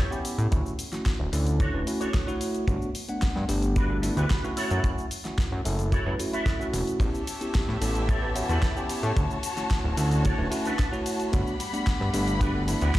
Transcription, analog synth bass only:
0.38 0.48 A2 loud
0.53 0.62 D2 medium
1.20 1.29 D1 medium
1.33 1.67 D2 medium
1.73 1.83 D1 loud
2.68 2.77 G1 loud
3.36 3.45 G2 medium
3.49 4.10 G1 medium
4.17 4.26 D2 medium
4.71 4.80 F#2 loud
4.84 4.93 F#1 loud
5.52 5.61 F#2 medium
5.66 5.99 F#1 medium
6.06 6.15 F#2 loud
6.73 6.83 E1 loud
7.00 7.10 A1 loud
7.68 7.78 A2 medium
7.81 8.42 A1 medium
8.49 8.58 E2 medium
9.03 9.12 A2 loud
9.17 9.26 D2 loud
9.84 9.94 D1 medium
9.97 10.32 D2 medium
10.38 10.47 D1 loud
11.34 11.43 G1 loud
12.01 12.10 G2 medium
12.14 12.75 G1 medium
12.82 12.91 D2 medium

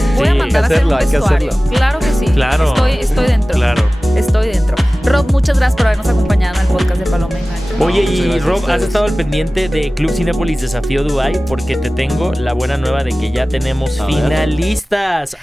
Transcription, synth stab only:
0.00 0.23 E3 medium
0.00 0.23 A3 medium
0.00 0.24 B3 medium
0.00 0.24 C#4 medium
0.00 0.24 G#4 loud
1.00 1.17 E3 medium
1.00 1.17 A3 medium
1.00 1.17 B3 medium
1.00 1.17 C#4 medium
1.00 1.17 G#4 medium
2.01 2.24 G3 medium
2.01 2.24 A3 medium
2.01 2.24 B3 medium
2.01 2.24 D4 medium
2.01 2.24 F#4 loud
2.26 2.43 G3 medium
2.26 2.43 A3 medium
2.26 2.43 B3 medium
2.26 2.43 D4 medium
2.26 2.43 F#4 medium
3.16 4.00 E3 medium
3.16 4.00 G#3 medium
3.16 4.01 B3 medium
3.16 4.01 D#4 medium
3.16 4.01 G#4 medium
4.03 4.27 E3 medium
4.03 4.27 G#3 medium
4.03 4.27 B3 medium
4.03 4.27 D#4 medium
4.03 4.27 F#4 medium
5.03 5.20 E3 medium
5.03 5.20 G#3 medium
5.03 5.20 B3 medium
5.03 5.20 D#4 medium
5.03 5.20 F#4 medium
6.04 6.27 E3 medium
6.04 6.27 A3 medium
6.04 6.27 C#4 medium
6.04 6.28 D4 medium
6.04 6.28 F#4 loud
6.30 6.46 E3 medium
6.30 6.46 A3 medium
6.30 6.46 C#4 medium
6.30 6.46 D4 medium
6.30 6.47 F#4 medium
6.69 7.03 E3 medium
6.69 7.03 A3 medium
6.69 7.03 C#4 medium
6.69 7.03 D4 medium
6.69 7.03 F#4 loud
7.05 7.56 E3 medium
7.05 7.56 A3 medium
7.05 7.56 B3 medium
7.05 7.56 C#4 medium
7.05 7.56 G#4 medium
8.06 8.30 E3 medium
8.06 8.30 A3 medium
8.06 8.30 B3 medium
8.06 8.30 C#4 medium
8.06 8.30 G#4 medium
9.07 9.23 E3 medium
9.07 9.23 A3 medium
9.07 9.24 B3 medium
9.07 9.24 C#4 medium
9.07 9.24 G#4 medium
10.08 10.31 G3 medium
10.08 10.31 A3 medium
10.08 10.31 B3 medium
10.08 10.31 D4 medium
10.08 10.31 F#4 loud
10.33 10.49 G3 medium
10.33 10.49 A3 medium
10.33 10.50 B3 medium
10.33 10.50 D4 medium
10.33 10.50 F#4 medium
11.23 12.07 E3 medium
11.23 12.07 G#3 medium
11.23 12.07 B3 medium
11.23 12.07 D#4 medium
11.23 12.08 G#4 medium
12.09 12.33 E3 medium
12.09 12.33 G#3 medium
12.09 12.34 B3 medium
12.09 12.34 D#4 medium
12.09 12.34 F#4 medium
13.10 13.27 E3 medium
13.10 13.27 G#3 medium
13.10 13.27 B3 medium
13.10 13.27 D#4 medium
13.10 13.27 F#4 medium
14.11 14.34 E3 medium
14.11 14.34 A3 medium
14.11 14.34 C#4 medium
14.11 14.34 D4 medium
14.11 14.34 F#4 loud
14.36 14.53 E3 medium
14.36 14.53 A3 medium
14.36 14.53 C#4 medium
14.36 14.53 D4 medium
14.36 14.53 F#4 medium

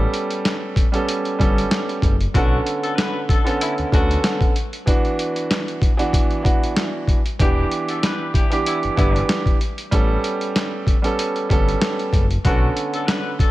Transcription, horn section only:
2.34 2.59 F#3 loud
2.34 2.59 D4 loud
2.34 2.59 F#4 loud
2.84 2.95 D4 medium
2.84 2.95 F#4 medium
2.84 2.95 A4 loud
2.96 3.22 D4 medium
2.96 3.22 F#4 medium
2.96 3.22 B4 loud
3.30 3.55 D4 medium
3.30 3.55 F#4 medium
3.30 3.55 A4 loud
3.60 3.74 A3 medium
3.60 3.74 C#4 medium
3.60 3.74 E4 loud
3.93 4.18 F#3 medium
3.93 4.18 D4 medium
3.93 4.18 F#4 loud
7.41 7.65 D4 loud
7.41 7.65 E4 loud
7.41 7.66 G4 loud
7.89 8.00 D4 medium
7.89 8.00 F#4 medium
7.89 8.00 A4 medium
8.04 8.29 E4 medium
8.04 8.29 G4 medium
8.04 8.29 B4 loud
8.34 8.59 D4 medium
8.34 8.59 E4 medium
8.34 8.59 G4 medium
8.66 8.80 G3 medium
8.66 8.80 B3 medium
8.66 8.80 E4 loud
8.97 9.23 G3 medium
8.97 9.23 B3 medium
8.97 9.23 E4 loud
12.45 12.70 F#3 loud
12.45 12.70 D4 loud
12.45 12.70 F#4 loud
12.94 13.05 D4 medium
12.94 13.05 F#4 medium
12.94 13.06 A4 loud
13.06 13.32 D4 medium
13.06 13.32 F#4 medium
13.06 13.32 B4 loud
13.40 13.50 D4 medium
13.40 13.50 F#4 medium
13.40 13.50 A4 loud

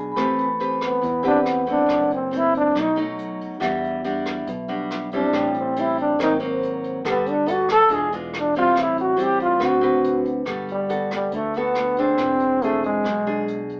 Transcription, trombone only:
0.85 1.23 B3 medium
1.28 1.40 D4 medium
1.71 2.10 D4 medium
2.14 2.38 C4 medium
2.37 2.56 E4 loud
2.57 2.82 D4 medium
2.81 2.99 D#4 medium
5.14 5.53 D4 medium
5.58 5.81 C4 medium
5.80 5.99 E4 loud
6.01 6.19 D4 medium
6.23 6.35 D#4 medium
7.10 7.31 B3 medium
7.30 7.53 D4 medium
7.52 7.71 F#4 medium
7.72 7.96 A4 loud
7.94 8.13 G#4 loud
8.16 8.32 B3 soft
8.39 8.57 D4 medium
8.58 8.82 F4 loud
8.81 8.99 E4 medium
9.01 9.25 F#4 medium
9.24 9.42 G4 loud
9.42 9.67 F4 loud
9.65 10.27 F#4 medium
10.72 11.10 G3 medium
11.15 11.37 G3 medium
11.35 11.59 A3 medium
11.58 12.01 B3 medium
12.00 12.65 C4 loud
12.64 12.84 A3 medium
12.86 13.66 G#3 medium

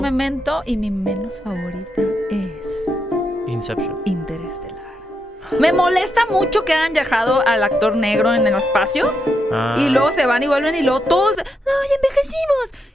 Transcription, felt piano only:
0.00 0.57 C5 medium
1.06 1.99 B4 medium
1.98 2.90 A4 medium
2.87 3.10 G4 medium
3.12 3.79 F4 medium
3.78 5.49 G4 medium
5.52 5.68 A4 medium
5.67 5.74 C5 medium
5.73 6.28 B4 medium
6.30 6.38 C5 medium
6.40 7.30 B4 medium
7.27 7.72 C5 medium
7.71 8.17 D5 medium
8.14 8.36 C5 medium
8.37 9.06 C5 loud
9.03 9.27 B4 medium
9.27 9.96 A4 medium
9.95 10.87 G4 medium
10.84 11.05 B4 medium
11.06 11.35 C5 medium

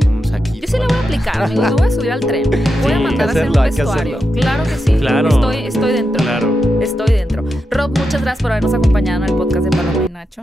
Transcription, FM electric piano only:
1.55 2.17 A3 medium
1.55 2.17 C#4 medium
1.55 2.17 G#4 medium
1.55 2.17 B4 medium
2.21 2.83 A3 medium
2.21 2.83 C#4 medium
2.21 2.83 G#4 medium
2.21 2.84 B4 medium
2.87 5.03 A3 medium
2.87 5.04 C#4 medium
2.87 5.04 G#4 medium
2.87 5.05 B4 loud
5.08 5.70 A3 medium
5.08 5.70 C#4 medium
5.08 5.70 G#4 medium
5.08 5.70 B4 medium
5.74 6.36 A3 medium
5.74 6.36 C#4 medium
5.74 6.36 G#4 medium
5.74 6.37 B4 medium
6.41 7.04 A3 medium
6.41 7.05 C#4 medium
6.41 7.05 G#4 medium
6.41 7.05 B4 loud
8.61 9.22 A3 medium
8.61 9.23 D4 medium
8.61 9.23 F#4 medium
8.61 9.23 B4 medium
9.27 9.88 A3 medium
9.27 9.89 D4 medium
9.27 9.89 F#4 medium
9.27 9.89 B4 medium
9.93 10.07 A3 medium
9.93 10.07 D4 medium
9.93 10.07 F#4 medium
9.93 10.07 B4 loud

